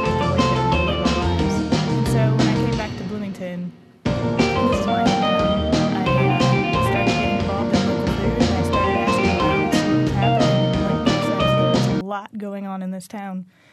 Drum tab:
CC |--------|--------|x-------|--------|
HH |xxxxx-xx|xxxxx-xx|--------|o-o-o-o-|
SD |--o---o-|--o---o-|--------|--o---o-|
BD |o---o--o|o---o--o|o-------|o---o---|

CC |--------|--------|--------|--------|
HH |o-o-o-o-|o-o-o-o-|o-o-o---|o-o-o-o-|
SD |--o---o-|--o---o-|--o---oo|--o---o-|
BD |o---o---|o---o---|o---o---|o---o---|

CC |--------|
HH |o-o-o-o-|
SD |--o---o-|
BD |o---o---|